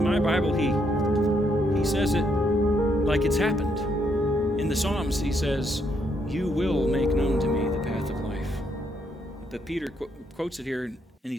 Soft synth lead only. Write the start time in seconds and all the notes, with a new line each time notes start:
Already playing: F4
0.20 G#4
1.61 G4
2.07 G#4
2.78 A#4
3.03 G#4
3.96 G#4
5.89 A#4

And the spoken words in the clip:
my Bible, he, he says it like it's happened. In the Psalms, he says, You will make known to me the path of life. But Peter qu- quotes it here and he